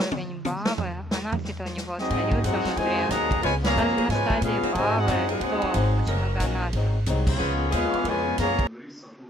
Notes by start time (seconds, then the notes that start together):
0.12 high tom
0.45 hi-hat pedal, high tom
0.65 snare
0.78 floor tom
1.11 snare, hi-hat pedal
1.32 floor tom
1.45 snare
1.65 snare
1.77 snare, hi-hat pedal
1.98 F#3 C4 D#4 F#4 G#4 D#5, snare
2.10 G#2 F#3 C4 D#4 G#4, ride
2.32 kick
2.43 F#2 G#2 F#3 C4 D#4 F#4 G#4 C5 F#5, hi-hat pedal, ride
2.64 muted upright bass stroke, snare, ride
2.76 F2 G#2 C3 D#3 F#3 G#3 C4 D#4 F#4 C5 D#5 G#5, ride
3.09 D#2 G#2 D#3 F#3 A#3 C4 D#4 G#4 D#5 F#5 A#5, snare, hi-hat pedal, ride
3.31 kick, ride
3.42 C#2 B2 C#3 F3 G#3 B3 F4 B4 C#5 G#5, ride
3.47 F4
3.63 B2 F3 A#3 G#4 C#5 F5 A#5, snare, ride
3.76 F2 C#3 G#3 B3 F4, hi-hat pedal
3.97 F3 B3 C#4 G#4, muted upright bass stroke, ride
4.07 G#2 B2 C#3 F3 G#3 F4 B4 C#5 G#5, snare, ride
4.12 B3 F4
4.29 muted upright bass stroke, kick
4.40 A#2 C#3 G#3 B3 C#4 F4 G#4 B4 F5, hi-hat pedal, ride
4.45 F4
4.62 F#3 C4 D#4 F#4, muted upright bass stroke, ride
4.73 G#2 C3 D#3 F#3 G#3 F#4 C5 D#5 G#5, ride
4.78 C4 D#4
4.94 C4 D#4 F#4 G#4 C5 F#5
5.07 F#2 G#2 F#3 C4 D#4, hi-hat pedal, ride
5.28 F#3 C4 D#4 F#4 G#4 C5 F#5, ride
5.40 D#2 G#2 F#3, ride
5.44 C4 D#4
5.62 muted upright bass stroke, ride
5.74 G#1 G#2 F#3 C4, hi-hat pedal, ride
5.78 D#4
6.07 F#1 D#3 F#3 A#3 C#4 D#4 F#4 A#4, ride
6.40 A#1 D#3 A#3 C#4, hi-hat pedal, ride
6.44 F#4
6.73 G#1 G#2 F#3 C4, ride
6.77 D#4
7.06 C2 G#2 F#3 C4 D#4, hi-hat pedal, ride
7.27 F3 G#3 B3 C#4 F4 G#4 C#5, kick, crash
7.37 C#2 C#3 F3 G#3 B3 C#4 G#4
7.42 B3 F4
7.71 D#2 C#3 F3 G#3 B3 C#4 F4 G#4 B4 F5, hi-hat pedal, ride
7.75 B3 F4
7.93 muted upright bass stroke, ride
8.04 F2 B2 C#3 F3 G#3 B3 B4 G#5, ride
8.09 F4 C#5
8.38 F#2 B2 C#3 F3 G#3 A#3 B3 F4 G#4 C#5 F5 A#5, snare, hi-hat pedal, ride
8.59 kick, ride